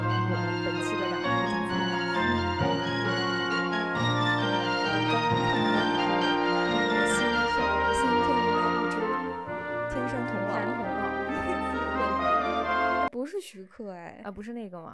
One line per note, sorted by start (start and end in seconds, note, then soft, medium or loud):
0.00 0.24 A1 medium
0.00 2.56 F3 medium
0.00 1.24 D#4 medium
0.00 1.24 C5 medium
0.00 0.32 C6 medium
0.09 0.32 F#3 medium
0.09 0.32 F#5 medium
0.09 0.17 F#6 medium
0.32 0.78 F3 medium
0.32 0.41 D#4 medium
0.32 0.41 C5 medium
0.32 0.79 F5 medium
0.32 0.77 A5 medium
0.32 0.77 F6 medium
0.77 0.86 D#3 medium
0.77 0.86 D#4 medium
0.77 0.86 C5 medium
0.77 1.01 D#5 medium
0.77 1.23 C6 medium
0.77 1.01 D#6 medium
1.01 1.09 F#3 medium
1.01 1.24 F#5 medium
1.01 1.24 F#6 medium
1.24 1.62 A#1 medium
1.24 1.40 F3 medium
1.24 1.46 A#3 medium
1.24 1.40 C#4 medium
1.24 2.17 C#4 medium
1.24 1.40 C#5 medium
1.24 2.17 C#5 medium
1.24 3.05 A#5 medium
1.24 1.47 A#5 loud
1.24 1.47 A#6 loud
1.46 1.70 G#3 loud
1.46 1.69 G#5 medium
1.46 1.54 G#6 loud
1.69 1.92 F#3 loud
1.69 1.78 C#4 medium
1.69 1.78 C#5 medium
1.69 1.77 F#5 medium
1.69 1.92 F#6 loud
1.92 2.15 F3 medium
1.92 2.00 F5 medium
1.92 2.15 F6 loud
2.14 2.53 F1 medium
2.14 2.30 F3 medium
2.14 2.23 A3 loud
2.14 2.30 D#4 medium
2.14 2.60 D#4 medium
2.14 2.24 D#4 medium
2.14 2.31 C5 medium
2.14 2.23 C5 medium
2.14 2.61 C5 medium
2.14 2.22 A5 loud
2.14 2.38 A6 loud
2.37 2.60 F3 medium
2.37 2.60 F5 medium
2.37 2.60 F6 loud
2.60 2.98 A#1 medium
2.60 3.23 A#2 loud
2.60 2.76 F3 medium
2.60 4.87 F3 medium
2.60 2.82 F#3 loud
2.60 2.76 C#4 medium
2.60 3.97 C#4 medium
2.60 5.03 A#4 medium
2.60 2.76 A#4 medium
2.60 2.68 F#5 loud
2.60 2.83 F#6 loud
2.82 2.91 G#3 loud
2.82 3.04 G#5 medium
2.82 3.05 G#6 loud
3.05 3.49 F#3 loud
3.05 3.13 C#4 medium
3.05 3.13 A#4 medium
3.05 3.50 F#5 loud
3.05 3.65 C#6 medium
3.05 3.50 F#6 loud
3.49 3.58 F3 loud
3.49 3.58 C#4 medium
3.49 3.58 A#4 medium
3.49 3.72 F5 loud
3.49 3.59 F6 loud
3.72 3.95 G#3 loud
3.72 3.95 G#5 loud
3.72 3.81 G#6 loud
3.95 4.33 A#1 loud
3.95 4.59 A#2 loud
3.95 4.82 F3 loud
3.95 4.03 A#3 loud
3.95 4.87 D4 medium
3.95 4.82 D4 loud
3.95 6.63 A#4 medium
3.95 4.03 A#5 loud
3.95 4.39 D6 loud
3.95 4.18 A#6 loud
4.17 4.40 A3 loud
4.17 4.40 A5 loud
4.17 4.40 A6 loud
4.40 4.63 G3 loud
4.40 4.49 D4 medium
4.40 4.49 A#4 medium
4.40 4.63 G5 loud
4.40 5.29 A#5 loud
4.40 4.63 G6 loud
4.63 4.86 F3 loud
4.63 4.86 F5 loud
4.63 4.86 F6 loud
4.85 5.23 A#1 loud
4.85 5.32 D#3 medium
4.85 5.31 D#3 medium
4.85 5.08 G3 loud
4.85 4.93 D#4 medium
4.85 5.33 D#4 loud
4.85 6.19 D#4 medium
4.85 4.93 A#4 medium
4.85 5.08 G5 loud
4.85 5.08 G6 loud
5.08 5.31 D#3 loud
5.08 5.31 D#5 loud
5.08 5.30 D#6 loud
5.31 5.69 A#1 loud
5.31 5.95 A#2 loud
5.31 7.58 F3 loud
5.31 7.30 F3 loud
5.31 5.54 A#3 loud
5.31 7.30 D4 loud
5.31 8.01 A#4 loud
5.31 6.66 G5 loud
5.31 5.53 A#5 loud
5.31 5.53 A#6 loud
5.53 5.76 A3 loud
5.53 5.76 A5 loud
5.53 5.76 A6 loud
5.76 5.99 G3 loud
5.76 5.84 D4 medium
5.76 5.84 A#4 medium
5.76 5.84 G5 loud
5.76 5.99 G6 loud
5.98 6.20 F3 loud
5.98 6.21 F5 loud
5.98 6.06 F6 loud
6.21 6.29 G3 loud
6.21 6.29 D4 medium
6.21 7.58 D4 loud
6.21 6.29 A#4 medium
6.21 6.44 G5 loud
6.21 6.29 G6 loud
6.43 6.66 F3 loud
6.43 6.66 F5 loud
6.43 6.66 F6 loud
6.66 7.54 D2 loud
6.66 6.74 A#3 loud
6.66 7.54 D4 loud
6.66 7.54 A#4 medium
6.66 8.96 A#4 loud
6.66 7.12 F5 medium
6.66 6.75 A#5 loud
6.66 6.89 A#6 loud
6.89 7.12 A3 loud
6.89 6.97 A5 loud
6.89 7.12 A6 loud
7.11 7.20 G3 loud
7.11 7.35 G5 loud
7.11 7.58 A#5 medium
7.11 7.35 G6 loud
7.35 7.43 F3 medium
7.35 7.43 F5 loud
7.35 7.58 F6 loud
7.58 8.05 D#2 medium
7.58 7.66 D#3 loud
7.58 8.04 G3 medium
7.58 8.07 G3 medium
7.58 8.05 C4 medium
7.58 8.07 C4 medium
7.58 8.05 C4 medium
7.58 8.03 A#4 medium
7.58 7.67 D#5 loud
7.58 8.04 C6 medium
7.58 7.82 D#6 loud
7.82 8.05 G3 medium
7.82 7.90 G5 medium
7.82 8.05 G6 loud
8.04 9.24 F2 medium
8.04 9.23 F3 medium
8.04 9.24 F3 medium
8.04 8.97 D4 medium
8.04 9.00 D4 medium
8.04 9.02 D4 medium
8.04 8.97 A#4 medium
8.04 9.01 A#4 medium
8.04 9.21 F5 medium
8.04 8.48 D6 medium
8.04 9.24 F6 loud
8.53 8.75 D#6 loud
8.76 9.00 D6 medium
8.99 9.26 C4 medium
8.99 9.23 C4 medium
8.99 9.24 C4 medium
8.99 9.26 A4 medium
8.99 9.23 A4 medium
8.99 9.23 C6 medium
9.23 9.47 A#5 medium
9.46 10.79 A#1 soft
9.46 10.11 A#2 medium
9.46 10.79 A#3 medium
9.46 9.58 A#3 soft
9.46 10.79 D4 medium
9.46 9.94 D4 medium
9.46 10.85 D4 soft
9.46 9.90 D4 soft
9.46 9.58 F4 soft
9.46 9.89 D5 soft
9.46 10.79 D5 soft
9.46 9.90 D5 medium
9.46 9.72 D5 soft
9.46 10.85 A#5 soft
9.58 9.70 D4 soft
9.58 9.70 A#4 soft
9.70 9.81 A#3 soft
9.70 9.81 F4 soft
9.81 9.93 D4 soft
9.81 9.93 A#4 soft
9.92 10.04 A#3 soft
9.92 10.04 F4 soft
9.92 10.17 G4 medium
9.92 10.01 G4 medium
9.92 10.01 G5 medium
9.92 10.15 G5 medium
10.04 10.15 D4 soft
10.04 10.15 A#4 soft
10.15 10.27 A#3 soft
10.15 10.82 F4 medium
10.15 10.27 F4 soft
10.15 10.83 F4 soft
10.15 10.84 F5 medium
10.15 10.82 F5 medium
10.27 10.38 D4 soft
10.27 10.38 A#4 soft
10.39 10.49 A#3 soft
10.39 10.49 F4 soft
10.50 10.61 D4 soft
10.50 10.61 A#4 soft
10.61 10.72 A#3 soft
10.61 10.72 F4 soft
10.72 10.84 D4 soft
10.72 10.84 A#4 soft
10.83 13.06 D#2 medium
10.83 12.16 G3 medium
10.83 10.94 G3 medium
10.83 12.16 C4 medium
10.83 12.18 C4 medium
10.83 10.94 D#4 medium
10.83 11.28 G4 medium
10.83 12.16 D#5 medium
10.83 11.28 G5 medium
10.83 12.18 G5 medium
10.83 11.29 G5 medium
10.95 11.06 C4 soft
10.95 11.06 G4 soft
11.07 11.18 G3 soft
11.07 11.18 D#4 soft
11.18 11.29 C4 soft
11.18 11.29 G4 soft
11.28 11.39 G3 medium
11.28 11.39 D#4 medium
11.28 11.74 A4 medium
11.28 11.73 A4 medium
11.28 11.73 A5 medium
11.28 11.74 A5 medium
11.41 11.51 C4 soft
11.41 11.51 G4 medium
11.52 11.63 G3 medium
11.52 11.63 D#4 soft
11.63 11.74 C4 soft
11.63 11.74 G4 soft
11.73 11.84 G3 soft
11.73 11.84 D#4 soft
11.73 11.97 A#4 medium
11.73 11.81 A#4 loud
11.73 11.95 A#5 medium
11.73 11.96 A#5 medium
11.73 11.82 A#5 medium
11.86 11.97 C4 medium
11.86 11.97 G4 medium
11.96 12.08 G3 medium
11.96 12.08 D#4 medium
11.96 12.18 C5 medium
11.96 12.18 C5 loud
11.96 12.19 C6 medium
12.09 12.19 C4 medium
12.09 12.19 G4 medium
12.18 12.61 A3 medium
12.18 12.62 A3 medium
12.18 12.62 C4 medium
12.18 12.30 C4 medium
12.18 12.30 F4 medium
12.18 12.43 D#5 medium
12.18 12.41 D#5 loud
12.18 12.61 F5 medium
12.18 12.41 D#6 loud
12.18 12.28 D#6 medium
12.31 12.42 A3 medium
12.31 12.42 D#4 medium
12.41 12.54 C4 medium
12.41 12.54 F4 medium
12.41 12.64 D5 medium
12.41 12.48 D6 medium
12.41 12.64 D6 medium
12.41 12.65 D6 medium
12.54 12.65 A3 medium
12.54 12.65 D#4 medium
12.64 13.08 A3 medium
12.64 13.08 C4 medium
12.64 12.76 C4 medium
12.64 12.76 F4 medium
12.64 13.08 C5 loud
12.64 13.08 C5 medium
12.64 13.08 F5 medium
12.64 13.08 C6 medium
12.77 12.88 A3 soft
12.77 12.88 D#4 medium
12.89 12.99 C4 soft
12.89 12.99 F4 medium
13.00 13.08 A3 soft
13.00 13.08 D#4 soft